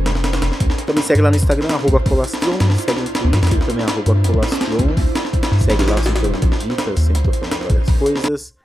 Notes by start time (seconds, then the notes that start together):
Already playing: F1 C#4 G#4 A#4 C5
0.06 snare, closed hi-hat
0.15 snare
0.24 snare, closed hi-hat
0.33 snare, closed hi-hat
0.42 F1, snare, closed hi-hat
0.52 snare
0.60 D2 D4 E4 F4 C5, kick, closed hi-hat
0.70 snare
0.78 closed hi-hat
0.88 snare
0.97 snare, closed hi-hat
1.15 G2, closed hi-hat
1.33 F2, closed hi-hat
1.43 kick
1.51 closed hi-hat
1.61 snare
1.69 snare, closed hi-hat
1.79 snare
1.88 D2, kick, closed hi-hat
2.06 D2, kick, open hi-hat
2.24 closed hi-hat
2.34 snare
2.42 snare, closed hi-hat
2.52 snare
2.60 G2, snare, closed hi-hat
2.70 snare
2.78 closed hi-hat
2.88 snare, closed hi-hat
2.97 snare
3.06 closed hi-hat
3.15 snare, closed hi-hat
3.24 D2
3.33 G2, snare, closed hi-hat
3.43 F2, snare, closed hi-hat
3.47 snare, closed hi-hat
3.51 D2, kick, closed hi-hat
3.61 snare
3.70 closed hi-hat
3.79 snare
3.88 snare, closed hi-hat
4.06 G2, closed hi-hat
4.24 F2, closed hi-hat
4.34 kick
4.43 snare, closed hi-hat
4.52 snare, closed hi-hat
4.61 snare, closed hi-hat
4.71 snare
4.79 D2, kick, closed hi-hat
4.97 D2, kick, open hi-hat
5.15 snare, closed hi-hat
5.25 snare
5.33 kick, closed hi-hat
5.43 snare, closed hi-hat
5.51 G2, snare
5.61 kick, closed hi-hat
5.70 A1, snare, closed hi-hat
5.79 snare, closed hi-hat
5.88 snare, closed hi-hat
5.97 snare, closed hi-hat
6.06 snare, closed hi-hat
6.16 snare, closed hi-hat
6.24 D1, closed hi-hat
6.34 snare
6.42 A#1 C#4 G#4 A#4, kick, closed hi-hat
6.52 snare
6.60 closed hi-hat
6.70 snare
6.78 snare, closed hi-hat
6.97 D#2, closed hi-hat
7.15 C#2, closed hi-hat
7.25 kick
7.33 closed hi-hat
7.43 snare
7.51 snare, closed hi-hat
7.61 snare
7.70 A#1, kick, closed hi-hat
7.88 A#1, kick, open hi-hat
8.06 closed hi-hat
8.16 snare
8.24 snare, closed hi-hat